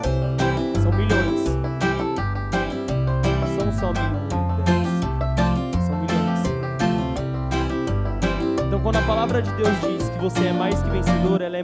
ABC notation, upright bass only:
X:1
M:4/4
L:1/8
Q:1/4=169
K:Cmix
V:1 name="Upright bass" clef=bass
C,,4 G,,,4 | C,,4 G,,,4 | C,,4 G,,,4 | F,,4 C,,4 |
F,,4 E,,2 D,,2 | C,,4 G,,,4 | C,,4 G,,,4 | B,,,4 F,,,4 |]